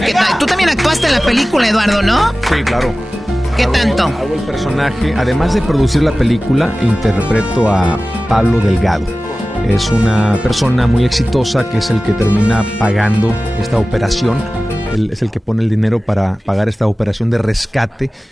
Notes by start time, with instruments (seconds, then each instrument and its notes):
Already playing: upright bass D2
0.12 upright piano A3 A4 C5, high bongo, short guiro, claves, maracas
0.28 upright piano F3 F4 F5, high bongo, high conga, long guiro, maracas
0.45 upright piano A3 A4 C5, high conga, maracas
0.60 high bongo, high conga, short guiro, claves, maracas
0.76 upright bass C2, upright piano F3 F4 F5, high bongo, high conga, short guiro, maracas
0.91 upright piano A#3 A#4 C5, high bongo, high conga, long guiro, maracas
1.07 upright piano A#3 A#4 C5, high bongo, high conga, claves, maracas
1.23 upright bass D2, high bongo, low bongo, high conga, short guiro, maracas
1.38 upright piano F3 F4 F5, high bongo, short guiro, maracas
1.54 high bongo, high conga, long guiro, claves, maracas
1.70 upright piano A3 A4 C5, high conga, maracas
1.86 high bongo, high conga, short guiro, maracas
2.02 upright bass G1, upright piano F3 F4 F5, high bongo, high conga, short guiro, maracas
2.17 upright piano A#3 A#4 D5, high bongo, high conga, low conga, long guiro, claves, maracas
2.34 upright piano A#3 A#4 D5, high bongo, high conga, maracas
2.49 upright bass D2, high bongo, low bongo, high conga, short guiro, maracas
2.65 upright piano A3 A4 C5, high bongo, short guiro, claves, maracas
2.81 upright piano F3 F4 F5, high bongo, high conga, long guiro, maracas
2.97 upright piano A3 A4 C5, high conga, maracas
3.12 high bongo, high conga, short guiro, claves, maracas
3.28 upright bass C2, upright piano F3 F4 F5, high bongo, high conga, short guiro, maracas
3.43 upright piano A#3 A#4 C5, high bongo, high conga, long guiro, maracas
3.59 upright piano A#3 A#4 C5, high bongo, high conga, claves, maracas
3.74 upright bass D2, high bongo, low bongo, high conga, short guiro, maracas
3.91 upright piano F3 F4 F5, high bongo, high conga, short guiro, maracas
4.06 high bongo, high conga, long guiro, claves, maracas
4.22 upright piano A3 A4 C5, high conga, maracas
4.37 high bongo, high conga, short guiro, maracas
4.52 upright bass G1, upright piano F3 F4 F5, high bongo, high conga, short guiro, maracas
4.68 upright piano A#3 A#4 D5, high bongo, high conga, low conga, long guiro, claves, maracas
4.84 upright piano A#3 A#4 D5, high bongo, high conga, maracas
5.00 upright bass D2, high bongo, low bongo, high conga, short guiro, maracas
5.15 upright piano A3 A4 C5, high bongo, short guiro, claves, maracas
5.30 upright piano F3 F4 F5, high bongo, high conga, long guiro, maracas
5.47 upright piano A3 A4 C5, high conga, maracas
5.62 high bongo, high conga, short guiro, claves, maracas
5.78 upright bass C2, upright piano F3 F4 F5, high bongo, high conga, short guiro, maracas
5.94 upright piano A#3 A#4 C5, high bongo, high conga, long guiro, maracas
6.10 upright piano A#3 A#4 C5, high bongo, high conga, claves, maracas
6.25 upright bass D2, high conga, short guiro, maracas
6.31 low bongo
6.41 upright piano F3 F4 F5, low bongo, high conga, short guiro, maracas
6.56 horn section F3 F4, cowbell, high conga, long guiro, claves, maracas
6.73 upright piano A3 A4 C5, high conga, maracas
6.88 upright piano A3 A4 C5, cowbell, high conga, short guiro, maracas
7.03 upright bass G1, upright piano F3 F4 F5, cowbell, high conga, short guiro, maracas
7.19 horn section G3 G4, cowbell, high conga, low conga, long guiro, claves, maracas
7.34 horn section A#3 A#4, upright piano A#3 A#4 D5, high conga, maracas
7.49 upright bass D2, upright piano F3 F4 F5, cowbell, high conga, short guiro, maracas
7.66 cowbell, short guiro, claves, maracas
7.81 upright piano F3 F4 F5, horn section A3 A4, cowbell, high conga, long guiro, maracas
7.97 horn section G3 G4, upright piano A3 A4 C5, high conga, maracas
8.13 cowbell, high conga, short guiro, claves, maracas
8.27 upright bass C2, horn section F3 F4, upright piano A#3 A#4 C5, high conga, short guiro, maracas
8.44 upright piano F3 F4 F5, cowbell, high conga, long guiro, maracas
8.60 upright bass C2, upright piano A#3 A#4 C5, high conga, claves, maracas
8.75 upright bass D2, upright piano F3 F4 F5, cowbell, high conga, short guiro, maracas
8.92 upright piano F3 F4 F5, short guiro, maracas
9.07 horn section F3 F4, cowbell, high conga, long guiro, claves, maracas
9.23 upright piano A3 A4 C5, high conga, maracas
9.39 upright piano A3 A4 C5, cowbell, high conga, short guiro, maracas
9.54 upright bass G1, upright piano F3 F4 F5, cowbell, high conga, short guiro, maracas
9.70 horn section G3 G4, cowbell, high conga, low conga, long guiro, claves, maracas
9.86 upright piano A#3 A#4 D5, horn section A#3 A#4, high conga, low conga, maracas
10.01 upright bass D2, upright piano F3 F4 F5, cowbell, high conga, short guiro, maracas
10.17 cowbell, high conga, short guiro, claves, maracas
10.32 upright piano F3 F4 F5, horn section A3 A4, cowbell, high conga, long guiro, maracas
10.47 horn section G3 G4, upright piano A3 A4 C5, high conga, maracas
10.64 cowbell, high conga, short guiro, claves, maracas
10.79 upright bass C2, horn section F3 F4, upright piano A#3 A#4 C5, high conga, short guiro, maracas
10.95 upright piano F3 F4 F5, cowbell, high conga, long guiro, maracas
11.11 upright bass C2, upright piano A#3 A#4 C5, high conga, claves, maracas
11.26 upright bass D2, upright piano F3 F4 F5, cowbell, high conga, short guiro, maracas
11.41 upright piano F3 F4 F5, short guiro, maracas
11.57 horn section F3 F4, cowbell, high conga, long guiro, claves, maracas
11.74 upright piano A3 A4 C5, high conga, maracas
11.88 upright piano A3 A4 C5, cowbell, high conga, short guiro, maracas
12.04 upright bass G1, upright piano F3 F4 F5, cowbell, high conga, short guiro, maracas
12.20 horn section G3 G4, cowbell, high conga, low conga, long guiro, claves, maracas
12.36 upright piano A#3 A#4 D5, horn section A#3 A#4, high conga, maracas
12.50 upright bass D2, upright piano F3 F4 F5, cowbell, high conga, short guiro, maracas
12.67 cowbell, high conga, short guiro, claves, maracas
12.81 upright piano F3 F4 F5, horn section A3 A4, cowbell, high conga, long guiro, maracas
12.97 horn section G3 G4, upright piano A3 A4 C5, high conga, maracas
13.13 cowbell, high conga, short guiro, claves, maracas
13.29 upright bass C2, horn section F3 F4, upright piano A#3 A#4 C5, high conga, short guiro, maracas
13.44 upright piano F3 F4 F5, cowbell, high conga, long guiro, maracas
13.60 upright bass C2, upright piano A#3 A#4 C5, high conga, claves, maracas
13.75 upright bass D2, upright piano F3 F4 F5, cowbell, high conga, short guiro, maracas
13.91 upright piano F3 F4 F5, high conga, short guiro, maracas
14.07 horn section F3 F4, cowbell, long guiro, claves, maracas
14.23 upright piano A3 A4 C5, high conga, maracas
14.38 upright piano A3 A4 C5, cowbell, high conga, short guiro, maracas
14.54 upright bass G1, upright piano F3 F4 F5, cowbell, high conga, short guiro, maracas
14.69 horn section G3 G4, cowbell, high conga, low conga, long guiro, claves, maracas
14.85 upright piano A#3 A#4 D5, horn section A#3 A#4, high conga, maracas